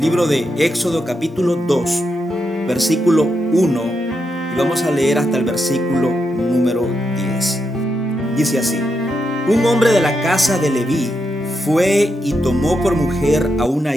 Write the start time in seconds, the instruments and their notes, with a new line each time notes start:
Already playing: steel-string acoustic guitar A#2 A#3 D4 A#4, cello D3
0.00 steel-string acoustic guitar F3
0.47 steel-string acoustic guitar D4
0.93 steel-string acoustic guitar A#3
1.37 steel-string acoustic guitar F3, cello F3
1.84 steel-string acoustic guitar F4
2.29 cello G3, steel-string acoustic guitar A4
2.75 cello A3, steel-string acoustic guitar C4
3.21 steel-string acoustic guitar F4
3.66 cello A#3, steel-string acoustic guitar C4
4.12 steel-string acoustic guitar F3, cello C4
4.57 steel-string acoustic guitar F4
5.02 cello A3, steel-string acoustic guitar A4
5.48 cello F3, steel-string acoustic guitar C4
5.94 steel-string acoustic guitar F4
6.39 steel-string acoustic guitar C4
6.83 steel-string acoustic guitar C3, cello G3
7.29 steel-string acoustic guitar E4
7.73 cello A3, steel-string acoustic guitar G4
8.17 steel-string acoustic guitar G3, cello A#3
8.66 steel-string acoustic guitar E4
9.08 cello C4, steel-string acoustic guitar D4
9.54 steel-string acoustic guitar C3, cello D4
10.02 steel-string acoustic guitar E4
10.46 cello C4, steel-string acoustic guitar G4
10.92 cello G3, steel-string acoustic guitar G3
11.40 steel-string acoustic guitar E4
11.86 steel-string acoustic guitar D4
12.31 upright bass F1, cello F3, steel-string acoustic guitar F3
12.78 steel-string acoustic guitar F4
13.23 cello A3, steel-string acoustic guitar A4